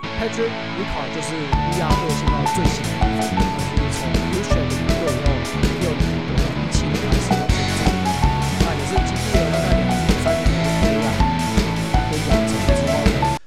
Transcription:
<<
  \new Staff \with { instrumentName = "Upright piano" } { \time 4/4 \key a \major \tempo 4 = 161 cis'''2~ cis'''8 r4. | a''4 b''4 b''8 a''4. | fis''8 fis''8 a''2~ a''8 r8 | d''4 e''8 d''2~ d''8~ |
d''2. r8 fis''8~ | fis''4 fis''8 gis''8 a''4. r8 | fis''4 e''8 e''8 e''8 fis''4 e''8~ | e''4 e''4 a''4. r8 |
fis''4 e''4 cis''8 e''4 a''8 | }
  \new Staff \with { instrumentName = "Overdriven electric guitar" } { \time 4/4 \key a \major <a, e a cis' e' a'>2~ <a, e a cis' e' a'>8 <a, e a cis' e' a'>8 <a, e a cis' e' a'>4 | <d a d' fis' a'>2~ <d a d' fis' a'>8 <d a d' fis' a'>8 <d a d' fis' a'>8 <a, e a cis' e' a'>8~ | <a, e a cis' e' a'>2 <a, e a cis' e' a'>8 <a, e a cis' e' a'>4 <e b d' gis'>8~ | <e b d' gis'>2 <e b d' gis'>8 <e b d' gis'>4 <e b d' gis'>8~ |
<e b d' gis'>2 <e b d' gis'>8 <e b d' gis'>4 r8 | <fis, cis fis a cis' fis'>8 <fis a cis' fis'>8 <fis a cis' fis'>8 <fis a cis' fis'>8 <fis, cis fis a cis' fis'>8 <fis a cis' fis'>8 <fis a cis' fis'>4 | <e fis b e'>8 <fis b e'>8 <e fis b e'>8 <fis b e'>8 <e fis b e'>8 <fis b e'>8 <e fis b e'>4 | <a, e a cis' e'>8 <a cis' e'>8 <e a cis' e'>8 <a cis' e'>8 <a, e a cis' e'>8 <a cis' e'>8 <e a cis' e'>4 |
<a, e a cis' e'>8 <a cis' e'>8 <e a cis' e'>8 <a cis' e'>8 <a, e a cis' e'>8 <a cis' e'>8 <e a cis' e'>4 | }
  \new Staff \with { instrumentName = "Overdriven electric guitar" } { \time 4/4 \key a \major <a, e a cis' e'>2 <a, e a cis' e'>2 | <d a d' fis'>2 <d a d' fis'>4. <a, e a cis' e'>8~ | <a, e a cis' e'>4. <a, e a cis' e'>2 <e, b, e gis d' e'>8~ | <e, b, e gis d' e'>4. <e, b, e gis d' e'>2 <e, b, e gis d' e'>8~ |
<e, b, e gis d' e'>4. <e, b, e gis d' e'>2 r8 | <fis, cis fis a cis' fis'>8 <fis a cis' fis'>8 <fis, cis fis a cis' fis'>8 <fis a cis' fis'>8 <fis a cis' fis'>8 <fis, cis fis a cis' fis'>8 <fis a cis' fis'>8 <fis a cis' fis'>8 | <e, b, e b e' fis'>8 <e b e' fis'>8 <e, b, e b e' fis'>8 <e b e' fis'>8 <e b e' fis'>8 <e, b, e b e' fis'>8 <e b e' fis'>8 <e b e' fis'>8 | <a, e a cis' a'>8 <a cis' a'>8 <a, e a cis' a'>8 <a cis' a'>8 <e a cis' a'>8 <a, e a cis' a'>8 <e a cis' a'>8 <a cis' a'>8 |
<a, e a cis' a'>8 <a cis' a'>8 <a, e a cis' a'>8 <a cis' a'>8 <e a cis' a'>8 <a, e a cis' a'>8 <e a cis' a'>8 <a cis' a'>8 | }
  \new Staff \with { instrumentName = "Picked electric bass" } { \clef bass \time 4/4 \key a \major r1 | d,8. d,8 r16 d,16 r16 d,8 r16 bes,,8 r16 a,,16 r16 | a,8 r16 fis,8 r16 fis,,16 r16 fis,,8 r16 e,8. e,,16 r16 | e,,8. e,,8 r16 e,,16 r16 e,,8 r16 d,8 r16 e,,16 r16 |
e,8 r16 cis,8 r16 d,16 r16 d,8 r16 b,,8. b,,16 r16 | fis,,4 fis,8. e,,16 cis,8. fis,16 r16 fis,,8 r16 | e,,4 e,8. cis,16 b,,8. e,16 r16 e,,8 r16 | a,,4 a,8. fis,,16 e,8. a,16 r16 a,,8 r16 |
a,,4 a,8. fis,,16 e,8. a,16 r16 cis,8 r16 | }
  \new DrumStaff \with { instrumentName = "Drums" } \drummode { \time 4/4 r4 r4 r4 r4 | bd8 hh8 <bd sn>8 hh8 bd8 hh8 <bd sn>8 hh8 | bd8 hh8 <bd sn>8 <hh sn>8 bd8 hh8 <bd sn>8 hh8 | bd8 hh8 <bd sn>8 hh8 bd8 hh8 <bd sn>8 hh8 |
<bd sn>4 <bd sn>4 <bd toml>8 sn8 <bd sn>8 sn8 | <cymc bd>8 hho16 sn16 <bd sn>8 hho8 bd8 hho8 <bd sn>8 hho8 | bd8 hho8 <bd sn>8 hho16 sn16 bd8 hho8 <bd sn>8 hho8 | <cymc bd>8 hho8 <bd sn>8 hho16 sn16 bd8 hho8 <bd sn>8 hho8 |
bd8 hho8 <bd sn>8 hho16 sn16 bd8 hho8 <bd sn>8 hho8 | }
>>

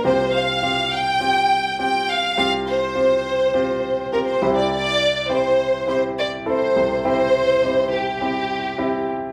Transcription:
<<
  \new Staff \with { instrumentName = "Violin section" } { \time 4/4 \key c \mixolydian \tempo 4 = 103 c''8 f''4 g''4. g''8 f''8 | f''8 c''2~ c''8 bes'16 c''8 d''16 | d''4 c''4 c''8 d''8 c''4 | c''4. g'2 r8 | }
  \new Staff \with { instrumentName = "Grand piano" } { \time 4/4 \key c \mixolydian <c' f' g'>4 <c' f' g'>4 <c' f' g'>4 <c' f' g'>4 | <c' f' g'>4 <c' f' g'>4 <c' f' g'>4 <c' f' g'>8 <c' e' g'>8~ | <c' e' g'>8 r8 <c' e' g'>4 <c' e' g'>4 <c' e' a'>4 | <c' e' g'>4 <c' ees' e' g'>4 <c' e' g'>4 <c' e' g'>4 | }
  \new Staff \with { instrumentName = "Grand piano" } { \clef bass \time 4/4 \key c \mixolydian <c, c>1 | <c, c>2.~ <c, c>8 <c, c>8~ | <c, c>2.~ <c, c>8 <c, c>8~ | <c, c>2.~ <c, c>8 r8 | }
>>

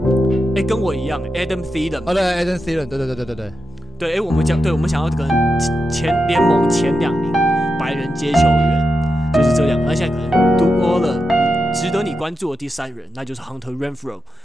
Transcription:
<<
  \new Staff \with { instrumentName = "Grand piano" } { \time 4/4 \key c \major \tempo 4 = 60 c''2. r4 | \key ees \major r4 g''8. f''16 bes''4 g''4 | f''4 ees''4 ges''4 f''4 | }
  \new Staff \with { instrumentName = "Grand piano" } { \time 4/4 \key c \major <c, g b e' g'>1 | \key ees \major ees,4 bes,4 <f bes d' g'>2 | ees,4 bes,4 <ges bes des' bes'>2 | }
>>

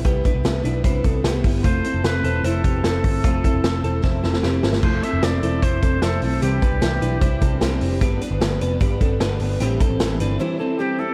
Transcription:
<<
  \new Staff \with { instrumentName = "Trumpet" } { \time 4/4 \key f \lydian \tempo 4 = 151 r1 | c''4 b'4 a'2~ | a'2. r4 | c''8 e''8 d''4 c''4 a'8 a'8 |
g'2. r4 | r1 | r2. g'8 a'8 | }
  \new Staff \with { instrumentName = "Clean electric guitar" } { \time 4/4 \key f \lydian <b g'>8 <d' b'>4 <d' b'>8 <e' c''>8 <c' a'>8 <b g'>4 | <a f'>8 <c' a'>4 <c' a'>8 <e' c''>8 <b g'>8 <c' a'>4 | <a f'>8 <c' a'>4 <c' a'>8 <e' c''>8 <c' a'>8 <c' g'>4 | <a f'>8 <c' a'>4 <c' a'>8 <e' c''>8 <c' a'>8 <e' c''>4 |
<c' g'>8 <d' b'>4 <d' b'>8 <e' c''>8 <c' a'>8 <c' g'>4 | <b g'>8 <d' b'>4 <d' b'>8 <g' d''>8 <c' a'>8 <d' b'>4 | <c' g'>8 <c' a'>4 <d' b'>8 <e' c''>8 <c' a'>8 <c' g'>4 | }
  \new Staff \with { instrumentName = "Steel-string acoustic guitar" } { \time 4/4 \key f \lydian <c g b e'>8 <g b e'>8 <c g b e'>8 <g b e'>8 <c g b e'>8 <g b e'>8 <c g b e'>8 <g b e'>8 | <f a c' e'>8 <a c' e'>8 <f a c' e'>8 <a c' e'>8 <f a c' e'>8 <a c' e'>8 <f a c' e'>8 <a c' e'>8 | <f a c' e'>8 <a c' e'>8 <f a c' e'>8 <a c' e'>8 <f a c' e'>8 <a c' e'>8 <f a c' e'>8 <a c' e'>8 | <f a c' e'>8 <a c' e'>8 <f a c' e'>8 <a c' e'>8 <f a c' e'>8 <a c' e'>8 <f a c' e'>8 <a c' e'>8 |
<c e g d' e'>8 <g d' e'>8 <e g d' e'>8 <g d' e'>8 <c e g d' e'>8 <g d' e'>8 <e g d' e'>8 <g d' e'>8 | <g, d g b d'>8 <g b d'>8 <d g b d'>8 <g b d'>8 <g, d g b d'>8 <g b d'>8 <d g b d'>8 <g b d'>8 | <a, e g c' e'>8 <g c' e'>8 <e g c' e'>8 <g c' e'>8 <a, e g c' e'>8 <g c' e'>8 <e g c' e'>8 <g c' e'>8 | }
  \new Staff \with { instrumentName = "Picked electric bass" } { \clef bass \time 4/4 \key f \lydian c,8 r16 c,16 c,8 b,,8 c,8 c,8 c,8 g,,8 | f,,8 r16 f,,16 f,,8 e,,8 f,,8 f,,8 f,,8 g,,8 | f,,8 r16 f,,16 f,,8 e,,8 f,,8 f,,8 f,,8 g,,8 | f,,8 r16 f,,16 f,,8 e,,8 f,,8 f,,8 f,,8 b,,8 |
c,8 r16 c,16 c,8 b,,8 c,8 c,8 c,8 f,,8 | g,,8 r16 g,,16 g,,8 f,,8 g,,8 g,,8 g,,8 g,,8 | a,,8 r16 a,,16 a,,8 g,,8 r2 | }
  \new DrumStaff \with { instrumentName = "Drums" } \drummode { \time 4/4 <hh bd>8 <hh bd>8 <hh sn>8 hh8 <hh bd>8 <hh bd>8 <hh sn>8 <hho bd>8 | <hh bd>8 hh8 <hh sn>8 hh8 hh8 <hh bd>8 <hh sn>8 <hho bd>8 | <hh bd>8 <hh bd>8 <hh sn>8 hh8 <bd sn>8 sn16 sn16 sn8 sn16 sn16 | <cymc bd>8 hh8 <hh sn>8 hh8 <hh bd>8 <hh bd>8 <hh sn>8 hho8 |
hh8 <hh bd>8 <hh sn>8 hh8 <hh bd>8 <hh bd>8 <hh sn>8 hho8 | <hh bd>8 hh8 <hh sn>8 hh8 <hh bd>8 <hh bd>8 <hh sn>8 hho8 | hh8 <hh bd>8 <hh sn>8 hh8 r4 r4 | }
>>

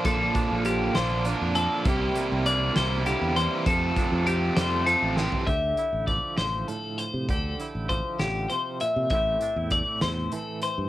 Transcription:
<<
  \new Staff \with { instrumentName = "Clean electric guitar" } { \time 6/8 \key d \minor \tempo 4. = 66 a'4 g'8 c''8 bes'8 a'8 | g'4 d''8 c''8 g'8 c''8 | a'4 g'8 c''8 a'8 g'8 | e''4 d''8 c''8 a'8 c''8 |
a'4 c''8 g'8 c''8 e''8 | e''4 d''8 c''8 a'8 c''8 | }
  \new Staff \with { instrumentName = "Overdriven electric guitar" } { \clef bass \time 6/8 \key d \minor <bes, d f bes d'>4. <bes, d f bes d'>8 <d f bes d'>8 <f bes d'>8 | <c g bes e'>4. <c g bes e'>8 <c g bes e'>8 <g bes e'>8 | <f, c f a c'>4. <f, c f a c'>8 <c f a c'>8 <f a c'>8 | r2. |
r2. | r2. | }
  \new Staff \with { instrumentName = "Clean electric guitar" } { \clef bass \time 6/8 \key d \minor << { r8 d'8 f'4 d'4 | r8 bes8 d'2~ | d'8 d'8 g'2 | g'8 e'2~ e'8 |
g'8 e'2~ e'8 | <a c' e' g'>8 d'16 e'2~ e'16 | } \\ { <bes, f>4. f4 f8 | c4. c8 d8 e8 | f4. g8 f8 e8 | d4 f4 a,4 |
d4 f8 d8 c8 bes,8 | a,4 a4 e4 | } >> }
  \new Staff \with { instrumentName = "Fingered electric bass" } { \clef bass \time 6/8 \key d \minor bes,,8 r16 bes,,8. bes,,8. f,8 r16 | c,8 r16 c,8. c,8. e,8 r16 | f,8 r16 f,8. f,8. a,,8 r16 | d,8 r16 a,,8 r16 a,,8 r8. c16 |
d,8 r16 a,,8 r16 a,,8 r8. c16 | a,,8 r16 e,8 r16 e,8 r8. g,16 | }
  \new DrumStaff \with { instrumentName = "Drums" } \drummode { \time 6/8 <hh bd>8 <hh bd>8 hh8 <hh sn>8 hh8 hh8 | <hh bd>8 hh8 hh8 <hh sn>8 hh8 hh8 | <hh bd>8 <hh bd>8 hh8 <hh sn>8 hh8 sn16 tomfh16 | <hh bd>8 hh8 <hh bd>8 <hh sn>8 hh8 hh8 |
<hh bd>8 hh8 <hh bd>8 <hh sn>8 hh8 hh8 | <hh bd>8 hh8 <hh bd>8 <hh sn>8 hh8 hh8 | }
>>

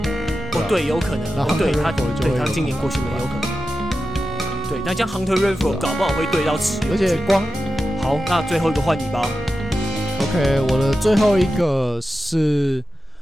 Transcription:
<<
  \new Staff \with { instrumentName = "FM electric piano" } { \time 4/4 \key aes \mixolydian \tempo 4 = 124 <aes c' ees' bes'>1 | <aes des' ees' des''>1 | <ces' des' ges' des''>2.~ <ces' des' ges' des''>8 <aes des' ges' bes'>8~ | <aes des' ges' bes'>2.~ <aes des' ges' bes'>8 <aes des' ges' bes'>8 |
<aes c' ees' bes'>1 | <aes ees' ges' c''>2.~ <aes ees' ges' c''>8 <aes c' f' c''>8 | }
  \new Staff \with { instrumentName = "FM electric piano" } { \clef bass \time 4/4 \key aes \mixolydian aes,4. r2 r8 | des4. r2 r8 | ces4. r2 r8 | r1 |
aes,4. r2 r8 | aes,4. r2 des8 | }
  \new Staff \with { instrumentName = "Tenor saxophone" } { \time 4/4 \key aes \mixolydian bes4 bes4 aes4. des'8~ | des'4 r8 des'4. f'4 | ges'2. r4 | des'4. aes8 bes4. c'8~ |
c'2. bes4 | c'4 ees'4 ees'4 c'4 | }
  \new Staff \with { instrumentName = "Clean electric guitar" } { \time 4/4 \key aes \mixolydian c'16 r16 ees'16 r8 c'16 r16 bes16 r16 aes16 c'16 r16 bes16 r8 aes16 | des'16 r16 ees'16 r8 des'16 r16 bes16 aes16 r8 aes16 bes16 r8 aes16 | ces'16 r16 des'16 r8 ces'16 r16 bes16 r16 aes16 ces'16 r16 bes16 r8 aes16 | des'16 r16 ees'16 r8 des'16 r16 bes16 aes16 r8 aes16 bes16 r8 aes16 |
c'16 r16 ees'16 r8 c'16 r16 bes16 r16 aes16 c'16 r16 bes16 r8 aes16 | c'16 r16 ees'16 r8 c'16 r16 bes16 aes16 r8 aes16 bes16 r8 aes16 | }
  \new Staff \with { instrumentName = "String machine" } { \time 4/4 \key aes \mixolydian r1 | r1 | r1 | r1 |
r1 | r2. r8 <des f'>8 | }
  \new Staff \with { instrumentName = "Fingered electric bass" } { \clef bass \time 4/4 \key aes \mixolydian aes,,4 aes,,8 aes,,8 aes,,8 aes,,8 aes,,8 aes,,8 | des,4 des,8 des,8 des,8 des,8 des,8 des,8 | ces,4 ces,8 ces,8 ces,8 ces,8 ces,8 ges,,8~ | ges,,4 ges,,8 ges,,8 ges,,8 ges,,8 ges,,8 ges,,8 |
aes,,4 aes,,8 aes,,8 aes,,8 aes,,8 aes,,8 aes,,8 | aes,,8 aes,,8 aes,,8 aes,,8 aes,,8 aes,,8 aes,,8 des,8 | }
  \new DrumStaff \with { instrumentName = "Drums" } \drummode { \time 4/4 <hh bd>8 <hh bd>8 <hh ss>8 hh8 <hh bd>8 hh8 <hh ss>8 <hh bd>8 | <hh bd>8 <hh bd>8 <hh ss>8 hh8 <hh bd>8 hh8 <hh ss>8 hh8 | <hh bd>8 <hh bd>8 <hh ss>8 hh8 hh8 hh8 <hh ss>8 <hh bd>8 | hh8 <hh bd>8 <hh ss>8 hh8 <hh bd>8 hh8 <hh ss>8 hh8 |
<hh bd>8 <hh bd>8 <hh ss>8 hh8 <hh bd>8 hh8 <hh ss>8 <hh bd>8 | <cymc bd>16 hh16 hh16 hh16 sn16 hh16 <hh bd>16 hh16 <hh bd>16 hh16 <hh bd>16 hh16 sn16 hh16 <hho bd>16 hh16 | }
>>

